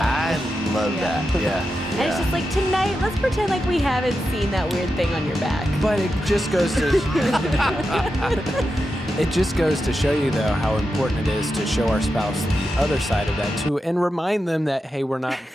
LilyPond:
<<
  \new Staff \with { instrumentName = "Distorted electric guitar" } { \clef bass \time 4/4 \key f \mixolydian \tempo 4 = 192 <f, c f a c'>4. <f, c f a c'>2~ <f, c f a c'>8 | <f, c f a c'>4. <f, c f a c'>2~ <f, c f a c'>8 | <f, c f a c'>4. <f, c f a c'>2~ <f, c f a c'>8 | <f, c f a c'>4. <f, c f a c'>2~ <f, c f a c'>8 |
<g, d g bes d'>4. <g, d g bes d'>2~ <g, d g bes d'>8 | <d f a d'>4. <d f a d'>2~ <d f a d'>8 | <f, c f a c'>4. <f, c f a c'>2~ <f, c f a c'>8 | <f, c f a c'>4. <f, c f a c'>2~ <f, c f a c'>8 |
<g, d g bes d'>4. <g, d g bes d'>2~ <g, d g bes d'>8 | <d f a d'>4. <d f a d'>2~ <d f a d'>8 | <g, d g bes d'>2~ <g, d g bes d'>8 <g, d g bes d'>8 <g, d g bes d'>4 | }
  \new Staff \with { instrumentName = "Distorted electric guitar" } { \clef bass \time 4/4 \key f \mixolydian <f, c f>2~ <f, c f>8 <f, c f>8 <f, c f>4 | <f, c f>2~ <f, c f>8 <f, c f>8 <f, c f>4 | <f, c f>8 <f, c>8 <f, c>8 <f, c>8 <f, c>8 <f, c>8 <f, c>8 <f, c>8 | <f, c>8 <f, c>8 <f, c>8 <f, c>8 <f, c>8 <f, c>8 <f, c>8 <f, c>8 |
<g, d g>8 <g, d>8 <g, d>8 <g, d>8 <g, d>8 <g, d>8 <g, d>8 <g, d>8 | <d a d'>8 <d a>8 <d a>8 <d a>8 <d a>8 <d a>8 <d a>8 <d a>8 | <f, c f>8 <f, c>8 <f, c>8 <f, c>8 <f, c>8 <f, c>8 <f, c>8 <f, c>8 | <f, c>8 <f, c>8 <f, c>8 <f, c>8 <f, c>8 <f, c>8 <f, c>8 <f, c>8 |
<g, d g>8 <g, d>8 <g, d>8 <g, d>8 <g, d>8 <g, d>8 <g, d>8 <g, d>8 | <d a d'>8 <d a>8 <d a>8 <d a>8 <d a>8 <d a>8 <d a>8 <d a>8 | <g, d g>8 <g, d g>8 <g, d g>8 <g, d g>8 <g, d g>8 <g, d g>8 <g, d g>8 <g, d g>8 | }
  \new Staff \with { instrumentName = "Overdriven electric guitar" } { \clef bass \time 4/4 \key f \mixolydian <f, c f>1 | <f, c f>1 | <f, c f>8 <f, c>8 <f, c>8 <f, c>8 <f, c>8 <f, c>8 <f, c>8 <f, c>8 | <f, c>8 <f, c>8 <f, c>8 <f, c>8 <f, c>8 <f, c>8 <f, c>8 <f, c>8 |
<g, d g>8 <g, d>8 <g, d>8 <g, d>8 <g, d>8 <g, d>8 <g, d>8 <g, d>8 | <d a d'>8 <d a>8 <d a>8 <d a>8 <d a>8 <d a>8 <d a>8 <d a>8 | <f, c f>8 <f, c>8 <f, c>8 <f, c>8 <f, c>8 <f, c>8 <f, c>8 <f, c>8 | <f, c>8 <f, c>8 <f, c>8 <f, c>8 <f, c>8 <f, c>8 <f, c>8 <f, c>8 |
<g, d g>8 <g, d>8 <g, d>8 <g, d>8 <g, d>8 <g, d>8 <g, d>8 <g, d>8 | <d a d'>8 <d a>8 <d a>8 <d a>8 <d a>8 <d a>8 <d a>8 <d a>8 | r1 | }
  \new Staff \with { instrumentName = "Picked electric bass" } { \clef bass \time 4/4 \key f \mixolydian f,,8 f,,8 f,,8 f,,8 f,,8 f,8 f,,8 ees,8 | f,,8 f,,8 f,,8 f,,8 f,,8 f,,8 ees,8 f,,8 | f,,8 f,,8 f,,8 f,,8 f,,8 f,8 f,,8 f,,8 | f,,8 f,,8 f,,8 f,,8 f,,8 f,8 f,,8 f,,8 |
g,,8 g,,8 g,,8 g,,8 g,,8 g,8 g,,8 cis,8 | d,8 d,8 d,8 d,8 d,8 d8 d,8 ees,8 | f,,8 f,,8 f,,8 f,,8 f,,8 f,8 f,,8 f,,8 | f,,8 f,,8 f,,8 f,,8 f,,8 f,8 f,,8 fis,,8 |
g,,8 g,,8 g,,8 g,,8 g,,8 g,8 g,,8 ees,8 | d,8 d,8 d,8 d,8 d,8 d8 d,8 fis,,8 | g,,8 g,,8 c,8 f,,8 g,,8 g,,8 g,,8 d,8 | }
  \new DrumStaff \with { instrumentName = "Drums" } \drummode { \time 4/4 <cymc bd>8 cymc8 cymc8 cymc8 <cymc sn>8 cymc8 cymc8 cymc8 | <cymc bd>8 cymc8 cymc8 cymc8 <cymc sn>8 cymc8 <cymc bd>8 sn8 | <cymc bd>4 <cymc sn>8 bd8 <cymc bd>8 bd8 <cymc sn>8 bd8 | <cymc bd>4 <cymc sn>8 bd8 <cymc bd>8 bd8 <cymc sn>8 bd8 |
<cymc bd>4 <cymc sn>8 bd8 <cymc bd>8 bd8 <cymc sn>8 bd8 | <cymc bd>4 <cymc sn>8 bd8 <cymc bd>8 bd8 <cymc sn>8 sn8 | <cymc bd>4 <cymc sn>8 bd8 <cymc bd>8 bd8 <cymc sn>8 bd8 | <cymc bd>4 <cymc sn>8 bd8 <cymc bd>8 bd8 <cymc sn>8 bd8 |
<cymc bd>4 <cymc sn>8 bd8 <cymc bd>8 bd8 <cymc sn>8 bd8 | <cymc bd>4 <cymc sn>8 bd8 <cymc bd>8 bd8 sn8 sn8 | <cymc bd>8. bd16 <cymc sn>8 bd8 <cymc bd>8 bd8 <cymc sn>4 | }
>>